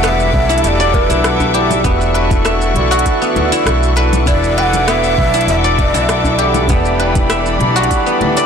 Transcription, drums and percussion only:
0.04 cross-stick, closed hi-hat, shaker
0.20 djembe slap, shaker
0.34 kick
0.50 closed hi-hat, djembe slap, shaker
0.58 closed hi-hat
0.64 closed hi-hat, shaker
0.81 shaker
0.94 kick, closed hi-hat
1.10 closed hi-hat, shaker
1.24 cross-stick, closed hi-hat, shaker
1.40 djembe tone, djembe bass, shaker
1.55 closed hi-hat
1.71 closed hi-hat, low conga, shaker
1.84 kick, closed hi-hat, djembe bass, shaker
2.01 shaker
2.15 closed hi-hat
2.31 kick, closed hi-hat, low conga, shaker
2.45 cross-stick, closed hi-hat, shaker
2.62 shaker
2.76 closed hi-hat
2.92 closed hi-hat, djembe slap, shaker
2.99 closed hi-hat
3.06 kick, closed hi-hat, shaker
3.22 shaker
3.36 closed hi-hat, djembe slap, low conga
3.52 closed hi-hat, shaker
3.67 cross-stick, closed hi-hat, shaker
3.83 shaker
3.96 closed hi-hat, djembe slap
4.13 closed hi-hat, low conga, shaker
4.26 kick, closed hi-hat, djembe bass, shaker
4.42 djembe tone, shaker
4.58 closed hi-hat
4.73 closed hi-hat, djembe tone, low conga, shaker
4.88 cross-stick, closed hi-hat, shaker
5.03 djembe slap, shaker
5.18 kick
5.34 closed hi-hat, djembe slap, shaker
5.41 closed hi-hat
5.48 closed hi-hat, shaker
5.64 shaker
5.79 kick, closed hi-hat
5.95 closed hi-hat, shaker
6.09 cross-stick, closed hi-hat, shaker
6.24 djembe tone, djembe bass, shaker
6.39 closed hi-hat
6.54 closed hi-hat, low conga, shaker
6.68 kick, closed hi-hat, djembe bass, shaker
6.85 shaker
7.00 closed hi-hat
7.15 kick, closed hi-hat, low conga, shaker
7.30 cross-stick, closed hi-hat, shaker
7.46 shaker
7.60 closed hi-hat
7.76 closed hi-hat, djembe slap, shaker
7.83 closed hi-hat
7.91 kick, closed hi-hat, shaker
8.07 shaker
8.21 closed hi-hat, djembe slap, low conga
8.37 closed hi-hat, shaker

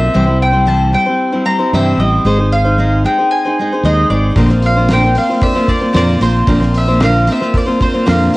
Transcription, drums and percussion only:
4.36 kick, open hi-hat
4.49 snare
4.62 open hi-hat
4.88 snare, open hi-hat
5.15 open hi-hat
5.42 kick, open hi-hat
5.68 kick, open hi-hat
5.94 snare, open hi-hat
6.21 open hi-hat
6.47 kick, open hi-hat
6.61 snare
6.74 open hi-hat
7.00 snare, open hi-hat
7.27 open hi-hat
7.41 snare
7.54 kick, open hi-hat
7.81 kick, open hi-hat
8.07 snare, open hi-hat

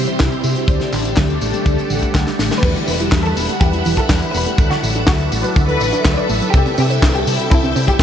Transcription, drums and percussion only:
0.06 closed hi-hat, tambourine
0.19 kick, snare, clap, closed hi-hat, tambourine
0.32 closed hi-hat, tambourine
0.44 open hi-hat, tambourine
0.56 closed hi-hat, tambourine
0.68 kick, closed hi-hat, tambourine
0.80 snare, closed hi-hat, tambourine
0.93 clap, open hi-hat, tambourine
1.05 closed hi-hat, tambourine
1.16 kick, snare, clap, closed hi-hat, tambourine
1.29 closed hi-hat, tambourine
1.41 open hi-hat, tambourine
1.54 closed hi-hat, tambourine
1.66 kick, closed hi-hat, tambourine
1.78 closed hi-hat, tambourine
1.90 open hi-hat, tambourine
2.03 kick, closed hi-hat, tambourine
2.15 kick, snare, clap, closed hi-hat, tambourine
2.27 snare, closed hi-hat, tambourine
2.39 snare, open hi-hat, tambourine
2.51 snare, closed hi-hat, tambourine
2.63 kick, closed hi-hat, crash, tambourine
2.76 closed hi-hat, tambourine
2.88 open hi-hat, tambourine
3.00 closed hi-hat, tambourine
3.12 kick, snare, clap, closed hi-hat, tambourine
3.25 closed hi-hat, tambourine
3.37 open hi-hat, tambourine
3.49 closed hi-hat, tambourine
3.61 kick, closed hi-hat, tambourine
3.73 closed hi-hat, tambourine
3.85 open hi-hat, tambourine
3.97 kick, closed hi-hat, tambourine
4.09 kick, snare, clap, closed hi-hat, tambourine
4.22 closed hi-hat, tambourine
4.34 open hi-hat, tambourine
4.46 closed hi-hat, tambourine
4.58 kick, closed hi-hat, tambourine
4.71 snare, closed hi-hat, tambourine
4.83 open hi-hat, tambourine
4.95 closed hi-hat, tambourine
5.07 kick, snare, clap, closed hi-hat, tambourine
5.19 closed hi-hat, tambourine
5.32 open hi-hat, tambourine
5.44 closed hi-hat, tambourine
5.56 kick, closed hi-hat, tambourine
5.68 closed hi-hat, tambourine
5.80 open hi-hat, tambourine
5.92 closed hi-hat, tambourine
6.05 kick, snare, clap, closed hi-hat, tambourine
6.17 closed hi-hat, tambourine
6.29 open hi-hat, tambourine
6.41 closed hi-hat, tambourine
6.54 kick, closed hi-hat, tambourine
6.66 closed hi-hat, tambourine
6.78 open hi-hat, tambourine
6.90 closed hi-hat, tambourine
7.02 kick, snare, clap, closed hi-hat, tambourine
7.15 closed hi-hat, tambourine
7.27 open hi-hat, tambourine
7.39 closed hi-hat, tambourine
7.51 kick, closed hi-hat, tambourine
7.64 closed hi-hat, tambourine
7.76 open hi-hat, tambourine
7.88 kick, closed hi-hat, tambourine
7.99 kick

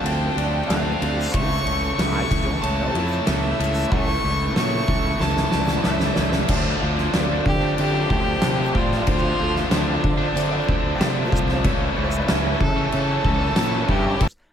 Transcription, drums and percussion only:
0.06 ride
0.38 ride
0.70 snare, ride
1.02 ride
1.34 kick, ride
1.67 ride
1.99 snare, ride
2.31 kick, ride
2.64 ride
2.95 ride
3.27 snare, ride
3.60 ride
3.92 kick
4.56 snare
4.88 kick
5.21 snare
5.37 snare
5.52 snare
5.68 snare
5.84 snare
6.00 snare
6.16 snare
6.32 snare
6.48 kick, crash
6.98 snare
7.14 snare, crash
7.46 kick
7.78 crash
8.10 kick
8.42 snare, crash
8.75 kick
8.92 snare
9.07 kick, crash
9.56 snare
9.71 snare, crash
10.04 kick
10.37 crash
10.69 kick
11.01 snare, crash
11.32 kick
11.49 snare
11.64 kick, crash
12.28 snare, crash
12.61 kick
12.92 crash
13.25 kick
13.56 snare, crash
13.89 kick
14.20 kick, crash

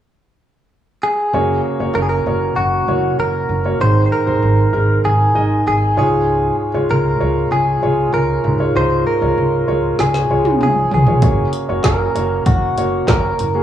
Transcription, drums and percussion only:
9.99 snare
10.14 snare
10.45 high tom
10.61 mid tom
10.91 floor tom
11.07 floor tom
11.22 kick, closed hi-hat
11.53 closed hi-hat
11.84 kick, snare, clap, closed hi-hat
12.16 closed hi-hat
12.46 kick, closed hi-hat
12.78 closed hi-hat
13.08 kick, snare, clap, closed hi-hat
13.39 closed hi-hat

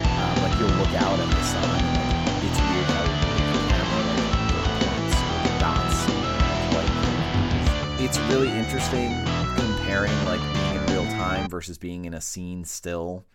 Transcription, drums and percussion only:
0.03 kick, crash
0.20 crash
0.36 snare, crash
0.52 kick, crash
0.69 kick, crash
0.84 kick, crash
1.00 snare, crash
1.16 crash
1.32 kick, crash
1.47 crash
1.63 snare, crash
1.80 kick, crash
1.95 kick, crash
2.11 kick, crash
2.27 snare, crash
2.43 crash
2.58 kick, crash
2.73 crash
2.89 snare, crash
3.06 kick, crash
3.22 kick, crash
3.38 kick, crash
3.54 snare, crash
3.70 kick, crash
3.86 crash
4.02 crash
4.17 snare, crash
4.33 kick, crash
4.49 kick, crash
4.65 kick, crash
4.81 snare, crash
4.97 crash
5.13 kick, crash
5.29 crash
5.45 snare, crash
5.60 kick, crash
5.76 kick, crash
5.92 kick, crash
6.08 snare, crash
6.24 crash
6.40 kick, crash
6.55 crash
6.72 snare, crash
6.87 kick, crash
7.03 kick, snare
7.19 high tom
7.34 mid tom
7.51 floor tom
7.66 kick, open hi-hat
7.98 open hi-hat
8.30 snare, open hi-hat
8.62 open hi-hat
8.94 open hi-hat
9.26 open hi-hat
9.58 snare, open hi-hat
9.91 open hi-hat
10.07 crash
10.54 open hi-hat
10.88 snare, open hi-hat
11.19 open hi-hat

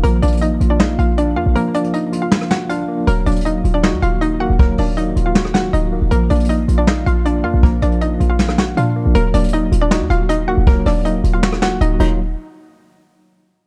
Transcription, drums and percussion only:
0.04 closed hi-hat
0.22 closed hi-hat, open hi-hat
0.27 closed hi-hat
0.32 closed hi-hat
0.37 closed hi-hat
0.42 closed hi-hat
0.61 closed hi-hat
0.80 snare
0.99 closed hi-hat
1.18 closed hi-hat
1.56 closed hi-hat
1.74 closed hi-hat, open hi-hat
1.84 closed hi-hat
1.94 closed hi-hat
2.13 closed hi-hat
2.32 snare
2.41 cross-stick
2.51 snare
2.70 closed hi-hat
3.07 closed hi-hat
3.26 closed hi-hat, open hi-hat
3.31 closed hi-hat
3.36 closed hi-hat
3.41 closed hi-hat
3.46 closed hi-hat
3.65 closed hi-hat
3.83 snare
4.03 closed hi-hat
4.21 closed hi-hat
4.59 kick, closed hi-hat
4.78 open hi-hat
4.97 closed hi-hat
5.16 closed hi-hat
5.35 snare
5.45 cross-stick
5.54 snare
5.73 closed hi-hat
6.11 closed hi-hat
6.30 closed hi-hat, open hi-hat
6.35 closed hi-hat
6.40 closed hi-hat
6.44 closed hi-hat
6.49 closed hi-hat
6.68 closed hi-hat
6.87 snare
7.07 closed hi-hat
7.25 closed hi-hat
7.63 kick, closed hi-hat
7.82 closed hi-hat, open hi-hat
7.92 closed hi-hat
8.01 closed hi-hat
8.20 closed hi-hat
8.39 snare
8.49 cross-stick
8.58 snare
8.77 closed hi-hat
9.15 closed hi-hat
9.34 closed hi-hat, open hi-hat
9.39 closed hi-hat
9.44 closed hi-hat
9.48 closed hi-hat
9.53 closed hi-hat
9.72 closed hi-hat
9.91 snare, closed hi-hat
10.10 closed hi-hat
10.29 closed hi-hat
10.67 kick, closed hi-hat
10.85 cross-stick, open hi-hat
11.05 closed hi-hat
11.24 closed hi-hat
11.43 snare, closed hi-hat
11.52 cross-stick
11.62 snare, closed hi-hat
11.81 closed hi-hat
12.00 crash

